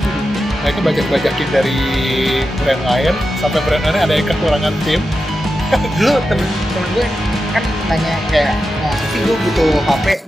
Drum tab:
CC |x-x-x-x---------|x-x-x-x-x-x-x-x-|x-x-x-x-x-x-x-x-|x-x-x-x-x-x-x-x-|
SD |----o---o---o-o-|----o-------o---|----o-------o---|----o-------o---|
FT |----------------|----------------|----------------|----------------|
BD |o-----o-o-------|------o-o-----o-|o-----o-o-----o-|o-----o-o-----o-|

CC |x-x-x-x-x-x-----|x-x-x-x-x-x-x-x-|x-x-x-x-x-x-----|x---x---x---x-x-|
SD |----o-------o---|----o-------o---|----o-------o---|----o-------o---|
FT |--------------o-|----------------|--------------o-|----------------|
BD |o-----o-o-------|o--o----o--o----|o--o----o--o----|o-------o-o---o-|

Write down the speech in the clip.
mereka bajak-bajakin dari brand lain. Sampai brand lain ada yang kekurangan tim. Dulu temen temen gue kan nanya kayak "Ah, sih gue butuh HP